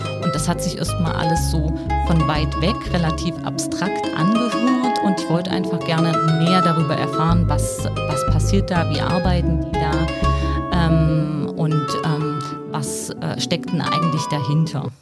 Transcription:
Already playing: G#1 D#3
0.01 F#4 G#4 C5 E5
0.05 D#5
0.19 F#4 G#4 C5 E5
0.36 G#1 D#3
0.54 F#4 G#4 C5
0.70 F#4 G#4 C5
0.86 G#1 D#3 D#5
1.05 F#4 G#4 C5 F#5
1.19 F#4 G#4 C5 G#5
1.36 C#2 C#3
1.54 C#4 D#4 E4
1.70 C#4 D#4 E4
1.86 C#2 G#3 G#4
2.04 C#4 D#4 E4 C5
2.16 C#4 D#4 D#5
2.20 E4 C#5
2.35 C#2 G#3 C#5
2.44 C#5
2.52 C#4 D#4 E4 C#5
2.60 C#5
2.67 C#4 D#4 E4 C#5
2.75 C#5
2.82 C#2 G#3 C#5
2.90 C#5
2.98 C#5
3.03 C#4 D#4 E4 C#5
3.19 C#4 D#4 E4
3.36 C#3
3.54 C#4 D#4 E4
3.69 C#4 D#4 E4
3.85 G#3 G#4
4.03 C#4 D#4 E4 C5
4.19 C#4 D#4 E4 C#5
4.35 G#3 D#5
4.52 C#4 D#4 E4 C#5
4.67 C#4 D#4 E4 F#4
4.83 G#3 G#4
5.01 C#4 D#4 E4
5.17 C#4 D#4 E4 C5
5.32 F#3
5.50 E4 F#4 A4
5.64 E4 F#4 A4
5.79 C#3 C#5
5.98 E4 F#4 A4 D#5
6.13 E4 F#4 A4 E5
6.28 C#3 F#5
6.46 E4 F#4 A4 E5
6.63 E4 F#4 A4
6.79 C#3 C#5
6.97 E4 F#4 A4
7.13 E4 F#4 A4 E5
7.29 G#1 G#3
7.47 F#4 G#4 C5
7.62 F#4 G#4 C5
7.78 G#1 D#3 C5
7.96 F#4 G#4 C5 D#5
8.11 F#4 G#4 C5 E5
8.27 G#1 D#3
8.43 F#4 G#4 C5
8.60 F#4 G#4 C5
8.74 G#1 D#3 D#5
8.93 F#4 G#4 C5 F#5
9.07 F#4 G#4 C5 G#5
9.24 C#2 C#3
9.42 C#4 D#4 E4
9.57 C#4 D#4 E4
9.72 C#2 G#3 G#4
9.90 C#4 D#4 E4 C5
10.06 C#4 D#4 E4 C#5
10.22 C#2 G#3 C#5
10.41 C#4 D#4 E4
10.56 C#4 D#4 E4
10.71 C#2 G#3
10.88 C#4 D#4 E4 E5
11.05 C#4 D#4 E4 C5
11.20 F#3
11.38 C#4 F#4 A4
11.54 C#4 F#4 A4
11.71 C#3 A4
11.88 C#4 F#4 A4 C#5
12.03 C#4 F#4 A4 B4
12.20 D3 A4
12.36 D4 F#4 A4
12.51 D4 F#4 A4
12.68 A3
12.85 D4 F#4 A4
13.01 D4 F#4 A4
13.17 B2
13.35 B3 C#4 F#4
13.51 B3 C#4 F#4
13.66 F#3 B4
13.83 B3 C#4 F#4 D5
13.98 B3 C#4 F#4 C#5
14.15 G#3 B4
14.33 D4 G#4 B4
14.49 D4 G#4 B4
14.64 G#3
14.83 D4 G#4 B4

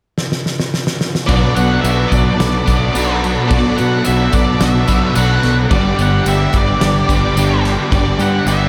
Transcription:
0.18 snare
0.32 snare
0.46 snare
0.60 snare
0.74 snare
0.87 snare
1.01 snare
1.15 snare
1.27 B1 B2 F#3 B3 D4 F#4 A4 D5 F#5 B5, kick, tambourine, crash
1.55 B1 F#3 B3 D4 F#4 F#5, tambourine, crash
1.81 B1 B2 F#3 B3 D4 E5, tambourine, crash
1.86 F#4
2.08 B3 D5, crash
2.12 B1 F#3, kick, tambourine
2.39 B1 B2 F#3 B3 D4 F#4, snare, tambourine, crash
2.67 B1 B2 F#3 B3, kick, tambourine, crash
2.94 B1 B2 F#3 B3 D4 F#4, tambourine, crash
3.22 F#3 B3, crash
3.49 B1 B2 F#3 B3 D4 F#4 D5, kick, tambourine, crash
3.77 B2 F#3 B3 D4 F#4 F#5, tambourine, crash
4.04 B1 B2 F#3 B3 D4 F#4 E5, tambourine, crash
4.33 B1 F#3 B3 D5, kick, tambourine, crash
4.59 B1 B2 F#3 B3 D4 F#4 E5, snare, tambourine, crash
4.86 B1 B2 F#3 B3, kick, tambourine, crash
5.15 B1 B2 F#3 B3 D4 F#4 F#5, tambourine, crash
5.43 B1 F#3 B3, snare, crash
5.70 G1 G2 D3 G3 B3 D4 G4 D5 B5, kick, tambourine, crash
5.98 G1 D3 G3 B3 D4 G4, tambourine, crash
6.02 F#5
6.25 G1 G2 D3 G3 B3 D4 G4 E5, tambourine, crash
6.52 G1 D3 G3, kick, tambourine, crash
6.57 D5
6.80 G1 G2 D3 G3 B3 D4 G4, snare, tambourine, crash
7.08 G1 G2 D3 G3, kick, tambourine, crash
7.36 G1 G2 D3 G3 B3 D4 G4, tambourine, crash
7.63 D3 G3, snare, crash
7.90 G1 G2 D3 G3 B3 D4 G4, kick, tambourine, crash
7.95 D5
8.18 G2 D3 G3 B3 D4 G4 F#5, tambourine, crash
8.45 G1 G2 D3 G3 B3 D4 G4 E5, tambourine, crash
8.50 G3

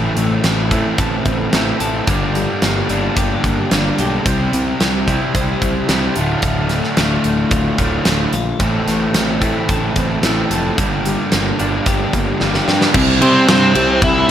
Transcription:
Already playing: A2 E3 A3 C4 E4 A4
0.17 A1 A3, closed hi-hat
0.44 A1 C4, snare, closed hi-hat
0.71 A2 E3 A3 C4 E4 A4, kick, closed hi-hat
0.98 A1 A4, kick, closed hi-hat
1.25 A1 C4, kick, closed hi-hat
1.52 A1 A2 E3 A3 C4 E4 A4, snare, closed hi-hat
1.80 A1 A4, closed hi-hat
2.07 G1 G2 D3 G3 A#3 D4 G4, kick, closed hi-hat
2.35 G3, closed hi-hat
2.62 G1 A#3, snare, closed hi-hat
2.89 G1 G2 D3 G3 A#3 D4 G4, closed hi-hat
3.16 G1 G4, kick, closed hi-hat
3.44 G1 A#3, kick, closed hi-hat
3.71 G1 G2 D3 G3 A#3 D4 G4, snare, closed hi-hat
3.98 B1 G4, closed hi-hat
4.25 C2 C3 G3 C4 E4 G4 C5, kick, closed hi-hat
4.53 C2 C4, closed hi-hat
4.80 C2 E4, snare, closed hi-hat
5.07 C3 G3 C4 E4 G4 C5, kick, closed hi-hat
5.35 C2 C5, kick, closed hi-hat
5.62 C2 E4, kick, closed hi-hat
5.89 C2 C3 G3 C4 E4 G4 C5, snare, closed hi-hat
6.15 D1 D2 A2 D3 A3 F4, closed hi-hat
6.42 D1 D2, kick, closed hi-hat
6.69 A2, snare, closed hi-hat
6.84 snare
6.97 D1 D2 A2 D3 A3 F4, snare, closed hi-hat
7.24 D1 A3, closed hi-hat
7.51 D1 F4, kick, closed hi-hat
7.78 D1 D2 A2 D3 A3 F4, kick, closed hi-hat
8.05 D1 A3, snare, closed hi-hat
8.33 A#1 F4, closed hi-hat
8.59 A1 A2 E3 A3 C4 E4 A4, kick, closed hi-hat
8.88 A1 A3, snare, closed hi-hat
9.14 A1 C4, snare, closed hi-hat
9.41 A2 E3 A3 C4 E4 A4, kick, closed hi-hat
9.69 A1 A4, kick, closed hi-hat
9.96 A1 C4, kick, closed hi-hat
10.23 A1 A2 E3 A3 C4 E4 A4, snare, closed hi-hat
10.51 F1 A4, closed hi-hat
10.77 G1 G2 D3 G3 A#3 D4 G4, kick, closed hi-hat
11.05 G3, closed hi-hat
11.32 G1 A#3, snare, closed hi-hat
11.59 G1 G2 D3 G3 A#3 D4 G4, closed hi-hat
11.86 G1 G4, kick, closed hi-hat
12.13 G1 A#3, kick, closed hi-hat
12.40 G1 G2 D3 G3 A#3 D4 G4, snare
12.54 snare
12.68 G2 G4, snare
12.81 snare
12.94 C2 C3 G3 C4, kick, crash
13.22 C3 G3 C4, ride
13.48 G2 C3 G3 C4, snare, ride
13.75 C2 C3 G3 C4, ride
14.02 C2 C3 G3 C4 E4, kick, ride

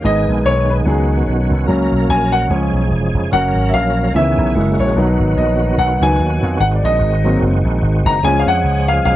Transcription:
Already playing: D#3
0.04 G#1 G#3 B3 D#4 G#4 D#5
0.28 A#1
0.45 B1 C#5
0.70 B4
0.85 C#2 F#3 B3 C#4 D#4 F#4 G#4
1.27 B1
1.51 C2
1.66 C#2 F#3 A#3 C#4 A#4
1.92 B1
2.09 A#1 G#5
2.32 F#5
2.50 C#2 F3 G#3 C#4 G#4 C#5
2.73 B1
2.91 E1
3.14 F1
3.32 F#1 F#3 A#3 C#4 A#4 F#5
3.56 G#1
3.69 E5
3.73 A#1 F5
4.14 C#2 C#3 D#3 E3 B3 G#4 E5
4.38 B1
4.55 F#1 G#3 A#3 E4 F#4
4.79 A#1 C#5
4.96 B1 D#3 F#3 B3 D#4
5.19 G#1
5.36 A#1 D#5
5.78 B1 F#5
6.01 C#2 F#3 B3 D#4 G#5
6.19 D#2
6.43 F2
6.60 G#1 G#3 C4 F#5
6.75 D5
6.83 A#1 D#5
7.00 G#1
7.24 F#3 A#3 C4
7.41 F#1
7.65 A#1
7.82 G#1
8.05 F#1 A#5
8.23 C#2 F3 G#3 C#4 G#4 G#5
8.39 F5
8.46 F2 F#5
8.64 C#2
8.88 F5
9.05 B1 F5

